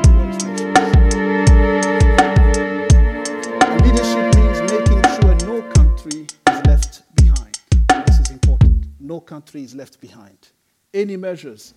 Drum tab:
HH |x-xxx-x-|x-xxx-x-|x-xxx-x-|x-xxx-x-|
SD |----o---|----o---|----o---|----o---|
FT |--------|--------|--------|--------|
BD |o----o--|o--o-o--|o----o--|o--o-o--|

HH |x-xxx-x-|xxxxxxxx|--------|--------|
SD |----o---|----o---|--------|--------|
FT |--------|--------|o-------|--------|
BD |o----o--|o--o-o-o|o-------|--------|